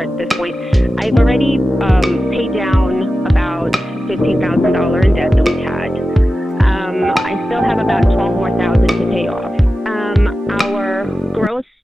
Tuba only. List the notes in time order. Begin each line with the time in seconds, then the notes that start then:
0.73 B1
1.18 C2
3.60 A#1
4.18 E1
4.61 F1
7.61 A1
8.03 A#1
10.46 A1
11.03 F#1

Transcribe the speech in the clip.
at this point. I've already um, paid down about $15,000 in debt that we've had. Um, I still have about 12 more thousand to pay off. Um, our gross,